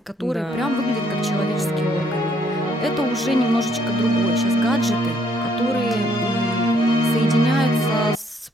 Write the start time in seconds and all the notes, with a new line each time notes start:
0.46 D#3 A#3 F#4 D#5
1.04 G#3
1.57 F#3 A#4 C#5
2.11 G#4
2.66 A#3 F#4 D#5
3.21 F#4
3.73 A#2 A#3 D4
4.78 F4
5.25 F4
5.74 G#3 F5
6.26 A#3
6.78 D#3 A#3 F#4 D#5
7.29 D#5
7.80 G#3 F#4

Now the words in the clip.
которые да. прям выглядят как человеческие органы. Это уже немножечко другое. Сейчас гаджеты, которые м, соединяются с,